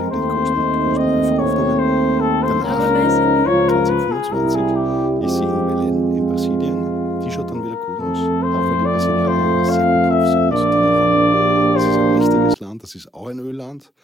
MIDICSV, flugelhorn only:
0, 0, Header, 1, 2, 480
1, 0, Start_track
1, 0, Key_signature, -4, "minor"
1, 0, Tempo, 836820
1, 75, Time_signature, 3, 2, 24, 8
1, 2474, Tempo, 920245
1, 4394, Key_signature, -1, "major"
1, 4394, Tempo, 841515
1, 6988, End_track
2, 0, Start_track
2, 0, Title_t, "Flugelhorn"
2, 0, Program_c, 0, 56
2, 0, Note_on_c, 0, 70, 57
2, 61, Note_off_c, 0, 70, 0
2, 65, Note_on_c, 0, 72, 69
2, 556, Note_on_c, 0, 75, 70
2, 565, Note_off_c, 0, 72, 0
2, 797, Note_on_c, 0, 73, 70
2, 806, Note_off_c, 0, 75, 0
2, 1025, Note_on_c, 0, 72, 69
2, 1034, Note_off_c, 0, 73, 0
2, 1264, Note_on_c, 0, 69, 72
2, 1273, Note_off_c, 0, 72, 0
2, 1392, Note_on_c, 0, 72, 68
2, 1401, Note_off_c, 0, 69, 0
2, 1507, Note_off_c, 0, 72, 0
2, 1511, Note_on_c, 0, 70, 81
2, 1986, Note_on_c, 0, 73, 83
2, 1995, Note_off_c, 0, 70, 0
2, 2115, Note_on_c, 0, 70, 73
2, 2123, Note_off_c, 0, 73, 0
2, 2230, Note_on_c, 0, 71, 68
2, 2239, Note_off_c, 0, 70, 0
2, 2361, Note_on_c, 0, 68, 64
2, 2369, Note_off_c, 0, 71, 0
2, 2479, Note_on_c, 0, 70, 72
2, 2487, Note_off_c, 0, 68, 0
2, 2597, Note_on_c, 0, 68, 60
2, 2605, Note_off_c, 0, 70, 0
2, 2706, Note_on_c, 0, 67, 62
2, 2714, Note_off_c, 0, 68, 0
2, 2874, Note_off_c, 0, 67, 0
2, 2944, Note_on_c, 0, 67, 62
2, 3265, Note_off_c, 0, 67, 0
2, 3431, Note_on_c, 0, 65, 42
2, 4137, Note_off_c, 0, 65, 0
2, 4158, Note_on_c, 0, 70, 53
2, 4395, Note_on_c, 0, 69, 60
2, 4404, Note_off_c, 0, 70, 0
2, 4640, Note_on_c, 0, 72, 68
2, 4649, Note_off_c, 0, 69, 0
2, 4883, Note_on_c, 0, 74, 76
2, 4892, Note_off_c, 0, 72, 0
2, 5124, Note_on_c, 0, 72, 74
2, 5133, Note_off_c, 0, 74, 0
2, 5364, Note_on_c, 0, 77, 80
2, 5372, Note_off_c, 0, 72, 0
2, 5596, Note_on_c, 0, 76, 84
2, 5605, Note_off_c, 0, 77, 0
2, 5829, Note_off_c, 0, 76, 0
2, 5832, Note_on_c, 0, 74, 91
2, 6542, Note_on_c, 0, 72, 76
2, 6551, Note_off_c, 0, 74, 0
2, 6787, Note_off_c, 0, 72, 0
2, 6790, Note_on_c, 0, 70, 73
2, 6988, Note_off_c, 0, 70, 0
2, 6988, End_track
0, 0, End_of_file